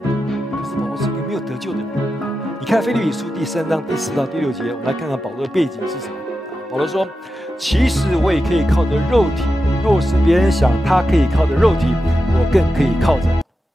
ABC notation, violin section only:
X:1
M:4/4
L:1/8
Q:1/4=125
K:C#dor
V:1 name="Violin section"
z8 | z8 | z8 | z8 |
[K:C#m] [Ge] [Ge] [Ge] [Ge] [Ge] [Ge] [Ge] [Ge] | [Ge] [Ge] [Ge] [Ge] [Ge] [Ge] [Ge] [Ge] | [Ge] [Ge] [Ge] [Ge] [Ge] [Ge] [Ge] [Ge] |]